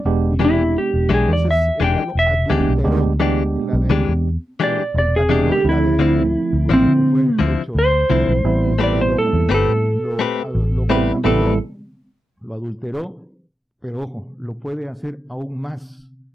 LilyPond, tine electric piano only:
\new Staff \with { instrumentName = "Tine electric piano" } { \time 4/4 \key a \minor \tempo 4 = 86 <gis b d' g'>8 <gis b d' g'>4. r4. <gis b d' g'>8 | <gis b d' g'>8 <gis b d' g'>4. r4. <gis b d' g'>8 | <f a c' e'>8 <f a c' e'>4. r4. <f a c' e'>8 | <g b c' e'>8 <g b c' e'>4. r4. <g b c' e'>8 |
<g b c' e'>8 r2. r8 | }